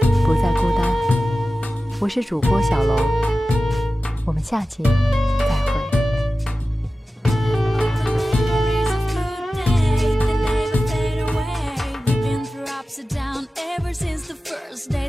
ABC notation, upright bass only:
X:1
M:9/8
L:1/8
Q:3/8=75
K:none
V:1 name="Upright bass" clef=bass
G,,,4 A,,,4 z | A,,,4 A,,,4 z | G,,,4 A,,,4 z | A,,,4 A,,,4 z |
G,,,4 A,,,4 z | A,,, z8 |]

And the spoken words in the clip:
不再孤单。我是主播小楼，我们下期再会。Ups and downs ever since the first day.